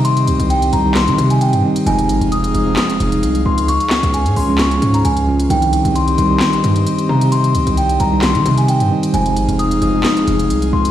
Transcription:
<<
  \new Staff \with { instrumentName = "Celesta" } { \time 4/4 \key c \phrygian \tempo 4 = 132 c'''4 g''8 bes''8 c'''8. aes''16 g''8 r8 | aes''4 ees'''8 ees'''8 ees'''4. c'''8 | des'''4 aes''8 c'''8 des'''8. bes''16 aes''8 r8 | g''4 c'''8 c'''8 c'''4. bes''8 |
c'''4 g''8 bes''8 c'''8. aes''16 g''8 r8 | aes''4 ees'''8 ees'''8 ees'''4. c'''8 | }
  \new Staff \with { instrumentName = "Analog synth pad" } { \time 4/4 \key c \phrygian << { ees''1 | f''1~ | f''1 | ees''1~ |
ees''1 | f''1 | } \\ { <c' g'>1 | <ees' aes'>1 | <des' aes'>1 | <c' g'>1~ |
<c' g'>1 | <ees' aes'>1 | } >> }
  \new Staff \with { instrumentName = "Tine electric piano" } { \time 4/4 \key c \phrygian r4. r16 <ees g c' ees'>4~ <ees g c' ees'>16 r8 <ees g c' ees'>8 | <f aes c' ees'>4~ <f aes c' ees'>16 r16 <f aes c' ees'>16 <f aes c' ees'>4. r8. | r4. r16 <f aes des' f'>4~ <f aes des' f'>16 r8 <f aes des' f'>8 | <ees g c' ees'>4~ <ees g c' ees'>16 r16 <ees g c' ees'>16 <ees g c' ees'>4. r8. |
r4. r16 <ees g c' ees'>4~ <ees g c' ees'>16 r8 <ees g c' ees'>8 | <f aes c' ees'>4~ <f aes c' ees'>16 r16 <f aes c' ees'>16 <f aes c' ees'>4. r8. | }
  \new Staff \with { instrumentName = "808-style bass" } { \clef bass \time 4/4 \key c \phrygian c8 des,16 c,8. c,8. ees16 c8. g,16 r8 | f,,8 aes,,16 f,,8. f,,8 r8 f,,8 c,8 des,8~ | des,16 r8 des,8 aes,16 des,4 aes,8 des,4 | c,8. c,8. c,8 r8 g,8 r8 c8~ |
c8 des,16 c,8. c,8. ees16 c8. g,16 r8 | f,,8 aes,,16 f,,8. f,,8 r8 f,,8 c,8 des,8 | }
  \new DrumStaff \with { instrumentName = "Drums" } \drummode { \time 4/4 hh16 hh16 hh16 hh16 hh16 hh16 hh8 <hc hh sn>16 hh16 hh16 hh16 hh16 hh8 hh16 | hh16 hh16 hh16 hh16 hh16 hh16 hh8 <hc hh sn>16 hh16 hh16 hh16 hh16 hh8 hh16 | hh16 hh16 <hc hh sn>16 hh16 hh16 hh16 hho8 <hc hh sn>16 hh16 hh16 hh16 hh16 hh8 hh16 | hh16 hh16 hh16 hh16 hh16 hh16 hh8 <hc hh sn>16 hh16 hh16 hh16 hh16 hh8 hh16 |
hh16 hh16 hh16 hh16 hh16 hh16 hh8 <hc hh sn>16 hh16 hh16 hh16 hh16 hh8 hh16 | hh16 hh16 hh16 hh16 hh16 hh16 hh8 <hc hh sn>16 hh16 hh16 hh16 hh16 hh8 hh16 | }
>>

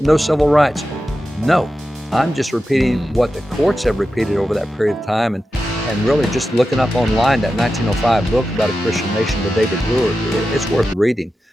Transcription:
<<
  \new Staff \with { instrumentName = "Steel-string acoustic guitar" } { \clef bass \time 4/4 \key a \minor \tempo 4 = 88 <d g a d'>16 r4 <d g a d'>16 r8 <d g a d'>16 r8. <d g a d'>16 r8. | <d g b d'>16 r4 <d g b d'>16 r8 <d fis a e'>16 r8. <d fis a e'>16 r8. | r1 | r1 | }
  \new Staff \with { instrumentName = "Distorted electric guitar" } { \clef bass \time 4/4 \key a \minor r1 | r1 | <a, e a>8 <a, e>16 <a, e>8 r8 <a, e>8 <b, fis>16 <a, e>8 <a, e>16 <a, e>16 <a, e>16 <a, e>16 | <a, e>8 <f c' f'>4 <e b e'>8. <a, e a>4~ <a, e a>16 <a, e>16 <g d'>16 | }
  \new Staff \with { instrumentName = "Overdriven electric guitar" } { \clef bass \time 4/4 \key a \minor r1 | r1 | <a, e a>8 <a, e>16 <a, e>8 r8 <a, e>8 <b, fis>16 <a, e>8 <a, e>16 <a, e>16 <a, e>16 <a, e>16 | <a, e>8 <f c' f'>4 <e b e'>8. <a, e a>4~ <a, e a>16 <a, e>16 <g d'>16 | }
  \new Staff \with { instrumentName = "Fingered electric bass" } { \clef bass \time 4/4 \key a \minor d,8 d,4 d,2 r8 | g,,8 g,,4 c,8 d,4 r4 | a,,8 a,,16 a,,8 r8 a,,8 b,,16 a,,8 a,,16 a,,16 a,,16 a,,16 | a,,8 f,4 e,8. a,,4~ a,,16 a,,16 g,16 | }
  \new DrumStaff \with { instrumentName = "Drums" } \drummode { \time 4/4 <hh bd>8 <hh bd>8 <hh sn>8 <hh bd>16 hh16 hh8 hh16 hh16 <hh sn>8 hh16 hh16 | <hh bd>8 <hh bd>16 hh16 <hh sn>8 <hh bd>8 hh8 hh8 r4 | <cymc bd>8 cymr8 <cymr sn>8 cymr8 cymr16 bd16 cymr16 sn16 <cymr sn>8 <bd cymr>8 | <bd cymr>8 cymr8 <cymr sn>8 <bd cymr>8 cymr16 bd16 cymr8 <cymr sn>8 cymr16 bd16 | }
>>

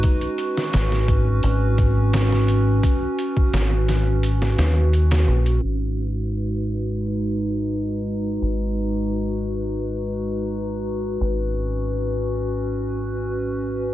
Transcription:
<<
  \new Staff \with { instrumentName = "Ambient pad" } { \time 4/4 \key gis \minor \tempo 4 = 86 << { <fis' b'>1~ | <fis' b'>1 | <fis' b'>1~ | <fis' b'>1~ |
<fis' b'>1 | } \\ { cis'1~ | cis'1 | <gis dis'>1~ | <gis dis'>1 |
cis'1 | } >> }
  \new Staff \with { instrumentName = "Fingered electric bass" } { \clef bass \time 4/4 \key gis \minor r4 gis,,4 gis,,2 | r4 gis,,4. dis,4 ais,,8 | gis,,1 | gis,,1 |
gis,,1 | }
  \new DrumStaff \with { instrumentName = "Drums" } \drummode { \time 4/4 <hh bd>16 hh16 hh16 sn16 <hh sn>16 sn16 <hh bd>8 hh8 <hh bd>8 <hh sn>16 sn16 hh8 | <hh bd>8 hh16 bd16 <hh sn>8 <hh sn>8 hh16 sn16 <hh sn>8 hh16 <hh sn>8 hh16 | r4 r4 r4 r4 | r4 r4 r4 r4 |
r4 r4 r4 r4 | }
>>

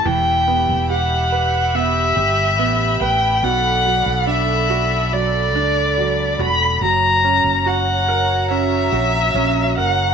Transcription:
<<
  \new Staff \with { instrumentName = "Violin" } { \time 4/4 \key e \dorian \tempo 4 = 71 g''4 fis''4 e''4. g''8 | fis''4 e''4 d''4. b''8 | ais''4 fis''4 e''4. fis''8 | }
  \new Staff \with { instrumentName = "String section" } { \time 4/4 \key e \dorian << { b''1~ | b''1 | ais''1 | } \\ { <g' e''>1 | <a' d''>1 | <fis' cis''>1 | } >> }
  \new Staff \with { instrumentName = "Grand piano" } { \time 4/4 \key e \dorian e8 b8 g'8 b'8 b8 g'8 b8 b'8 | b,8 fis8 d'8 fis'8 fis8 d'8 fis8 fis'8 | fis8 cis'8 fis'8 ais'8 cis'8 fis'8 cis'8 ais'8 | }
  \new Staff \with { instrumentName = "Fretless electric bass" } { \clef bass \time 4/4 \key e \dorian e,,8. e,,4.~ e,,16 g,,8 a,,8 a,,8 | b,,8. b,,4.~ b,,16 cis,4 e,,8 | fis,,8. fis,,4.~ fis,,16 ais,,8 ais,,8 fis,,8 | }
>>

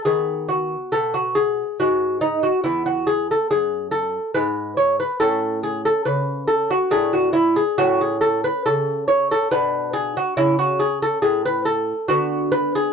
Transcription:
<<
  \new Staff \with { instrumentName = "Lute" } { \time 3/4 \key a \major \tempo 4 = 70 << { gis'8 fis'8 a'16 fis'16 gis'8 fis'8 dis'16 fis'16 | e'16 fis'16 gis'16 a'16 gis'8 a'8 b'8 cis''16 b'16 | a'8 gis'16 a'16 b'8 a'16 fis'16 gis'16 fis'16 e'16 gis'16 | fis'16 gis'16 a'16 b'16 a'8 cis''16 a'16 b'8 gis'16 fis'16 |
e'16 fis'16 gis'16 a'16 gis'16 b'16 a'8 fis'8 b'16 gis'16 | } \\ { b2. | b2. | cis'2 d'4 | cis'2 d'4 |
cis'2 b4 | } >> }
  \new Staff \with { instrumentName = "Lute" } { \clef bass \time 3/4 \key a \major dis4 b,4 gis,4 | e,4 fis,4 gis,4 | a,4 cis4 a,4 | a,4 cis4 b,4 |
cis4 a,4 d4 | }
>>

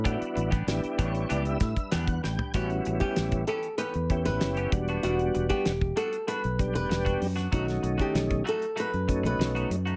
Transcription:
<<
  \new Staff \with { instrumentName = "Nylon-string guitar" } { \time 4/4 \key a \mixolydian \tempo 4 = 96 r1 | fis'8. g'8. a'8 b'8. b'8. r8 | fis'8. g'8. a'8 b'8. b'8. r8 | fis'8. g'8. a'8 b'8. b'8. r8 | }
  \new Staff \with { instrumentName = "Analog synth pad" } { \time 4/4 \key a \mixolydian <g d' b' b''>1 | r1 | r1 | r1 | }
  \new Staff \with { instrumentName = "Tonewheel organ" } { \time 4/4 \key a \mixolydian << { r4. cis''8 d''16 e''16 e''8 fis''8 g''8 | r1 | r1 | r1 | } \\ { <b d' e' fis'>8 r8 <b d' e' g'>4. r4. | <g b cis' e'>4. r4 <b cis' e' g'>4 <g b d' fis'>8~ | <g b d' fis'>4 r4. <g b d' g'>4 r8 | <dis a cis' dis'>4. r4 <fis a cis' dis'>4 r8 | } >> }
  \new Staff \with { instrumentName = "Clean electric guitar" } { \time 4/4 \key a \mixolydian <e b d' g'>16 r8 <b d' g'>16 r8 <e b d' g'>16 r16 <e b d' g'>16 r8. <e b d' g'>16 r8. | <e b cis' g'>16 r8 <b cis' g'>16 r8 <e b cis' g'>16 r16 <e b cis' g'>16 r4 <b cis' g'>16 r16 <b d' fis'>16 | <g b d' fis'>16 r8 <b d' fis'>16 r8 <g b d' fis'>16 r16 <g b d' fis'>16 r4 <b d' fis'>16 r16 <b d' fis'>16 | <fis a dis' fis'>16 r8 <a dis' fis'>16 r8 <fis a dis' fis'>16 r16 <fis a dis' fis'>16 r4 <a dis' fis'>16 r16 <a dis' fis'>16 | }
  \new Staff \with { instrumentName = "Fingered electric bass" } { \clef bass \time 4/4 \key a \mixolydian a,16 r16 a,,8 a,,16 r16 a,,8 cis,8 a,16 r16 e,8 a,,16 r16 | a,,8 a,,16 r16 a,,8 r8. e,8 a,,16 r8 e,,8 | e,,8 e,,16 r16 e,,8 r8. b,,8 e,,16 e,,8 fis,8 | b,,8 b,,16 r16 b,,8 r8. fis,8 b,,16 b,,8 fis,8 | }
  \new DrumStaff \with { instrumentName = "Drums" } \drummode { \time 4/4 <hh bd>16 hh16 hh16 <hh bd>16 <hh sn>16 hh16 <hh bd>16 hh16 hh16 hh16 <hh bd sn>16 <hh bd>16 <hh sn>16 <hh bd>16 sn16 tomfh16 | <hh bd>16 hh16 hh16 <hh bd>16 <hh sn>16 <hh bd>16 hh16 hh16 hh16 hh16 <hh bd>16 <hh sn>16 <hh sn>16 hh16 <hh bd>16 hh16 | hh16 hh16 hh16 <hh bd>16 <hh sn>16 bd16 hh16 hh16 hh16 hh16 <hh bd>16 hh16 <hh sn>16 <hh bd>16 hho16 <hh sn>16 | <hh bd>16 <hh sn>16 hh16 <hh bd>16 <hh sn>16 <hh bd>16 hh16 hh16 hh16 hh16 <hh bd>16 hh16 <hh sn>16 hh16 hh16 hh16 | }
>>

